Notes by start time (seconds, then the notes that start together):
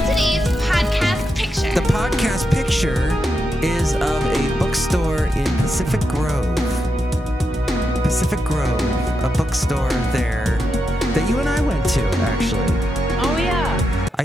Already playing: G#2 D#3 B3 F#4 G#4 E5 G#5 B5
0.04 G#1, closed hi-hat
0.18 G#1 D#5, closed hi-hat
0.32 G#1, closed hi-hat
0.46 G#1 B4, kick, closed hi-hat
0.60 G#1, closed hi-hat
0.73 G#1 G#2 B3 D#4 F#4 G#4 D#5, kick, closed hi-hat
0.87 G#1, closed hi-hat
1.01 G#2, snare, closed hi-hat
1.15 G#1, closed hi-hat
1.29 G#1, kick, closed hi-hat
1.43 G#1, closed hi-hat
1.57 D#1 D#3 G3 D#4 G4 G5 A#5 D#6, kick, closed hi-hat
1.71 D#1, snare, closed hi-hat
1.85 D#1 B4, closed hi-hat
1.99 D#1, closed hi-hat
2.12 D#1, snare, closed hi-hat
2.26 D#1, closed hi-hat
2.40 D#1 A#4, closed hi-hat
2.54 D#1, closed hi-hat
2.68 D#1, kick, closed hi-hat
2.82 D#1, closed hi-hat
2.96 D#1 D#3 A#3 D#4 G4 A#4, kick, closed hi-hat
3.10 D#1 G#4, closed hi-hat
3.24 D#2 G4, snare, closed hi-hat
3.38 D#1, closed hi-hat
3.52 D#1 G4, closed hi-hat
3.65 D#1, closed hi-hat
3.79 D#1 D#3 A#3 D#4 G4 A#4, kick, closed hi-hat
3.93 D#1, closed hi-hat
4.07 D#1, closed hi-hat
4.21 D#1, snare, closed hi-hat
4.35 D#1, snare, closed hi-hat
4.49 D#1, closed hi-hat
4.62 D#1, closed hi-hat
4.76 D#1, closed hi-hat
4.90 D#1, kick, closed hi-hat
5.04 D#1, closed hi-hat
5.18 D#1, kick, closed hi-hat
5.32 D#1, closed hi-hat
5.46 C#2, snare, closed hi-hat, high tom
5.60 D#1 D#3 A#3 D#4 G4 A#4, closed hi-hat, high tom
5.74 D#1, kick, closed hi-hat
5.87 D#1, closed hi-hat, mid tom
6.01 B1 B2 F#3 B3 D#4 F#4 B4 D#5 F#5 D#6, kick, closed hi-hat, riser
6.15 B1, snare, closed hi-hat
6.29 B1 B3, closed hi-hat
6.43 B1, closed hi-hat
6.57 B1, snare, closed hi-hat
6.71 B1, closed hi-hat
6.84 B1 F#4, closed hi-hat
6.98 B1, closed hi-hat
7.12 B1, kick, closed hi-hat
7.26 B1, closed hi-hat
7.40 B1 B2 B3 D#4 F#4 B4, kick, closed hi-hat
7.54 B1, closed hi-hat
7.68 F#1 D#4, snare, closed hi-hat
7.82 B1, closed hi-hat
7.95 B1 B3, closed hi-hat
8.09 B1, closed hi-hat
8.23 B1 B2 F#3 B3 D#4 F#4 B4, kick, closed hi-hat
8.37 B1, closed hi-hat
8.51 B1 B3, closed hi-hat
8.65 B1, snare, closed hi-hat
8.79 B1 D#4, snare, closed hi-hat
8.93 B1, closed hi-hat
9.07 B1 F#4, closed hi-hat
9.21 B1, closed hi-hat
9.35 B1 B4, kick, closed hi-hat
9.48 B1, closed hi-hat
9.62 B1 B2 B3 D#4 F#4 B4, kick, closed hi-hat
9.76 B1, closed hi-hat
9.90 F#1 D#4, snare, closed hi-hat
10.04 B1, closed hi-hat
10.18 B1 B3, kick, closed hi-hat
10.32 B1, closed hi-hat
10.46 F#1 F#3 A#3 C#4 F#4 A#4 C#5 C#6, kick, closed hi-hat
10.59 F#1, snare, closed hi-hat
10.73 F#1 A#3, closed hi-hat
10.87 F#1, closed hi-hat
11.01 F#1 C#4, snare, closed hi-hat
11.15 F#1, closed hi-hat
11.29 F#1 F#4, closed hi-hat
11.43 F#1, closed hi-hat
11.57 F#1 A#4, kick, closed hi-hat
11.71 F#1, closed hi-hat
11.85 F#1 A#3 C#4 F#4 A#4, kick, closed hi-hat
11.98 F#1, closed hi-hat
12.12 F#2 C#4, snare, closed hi-hat
12.26 F#1, closed hi-hat
12.40 F#1 A#3, closed hi-hat
12.54 F#1, closed hi-hat
12.68 F#1 F#3 A#3 C#4 F#4 A#4 G#5, kick, closed hi-hat
12.82 F#1, closed hi-hat
12.96 F#1 A#3, closed hi-hat
13.09 F#1, snare, closed hi-hat
13.23 F#1 C#4, snare, closed hi-hat
13.38 F#1, closed hi-hat
13.51 F#1 F#4, closed hi-hat
13.65 F#1, closed hi-hat
13.79 F#1 A#4, kick, closed hi-hat
13.93 F#2, closed hi-hat